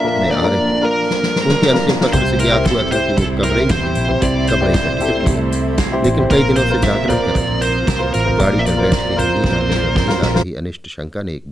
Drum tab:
HH |----------------|x-x-x-x-x-x-x-x-|x-x-x-x-x-x-x-x-|x-x-x-x-x-x-x-x-|
SD |--------oooooooo|----o-------o---|----o-------o---|----o-------o---|
FT |----------------|---------------o|---------------o|------o--------o|
BD |----------------|o---o---o---o---|o---o---o---o---|o---o---o---o---|

HH |x-x-x-x---------|
SD |----o---o-o-oooo|
FT |------o---------|
BD |o---o---o---o---|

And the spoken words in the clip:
मैं आ रही हूँ। उनके अंतिम पत्र से ज्ञात हुआ था कि वो कबरई में है। कबरई का टिकट लिया, लेकिन कई दिनों से जागरण कर रही थी। गाड़ी पर बैठते ही नींद आ गई और नींद आते ही अनिष्ट शंका ने एक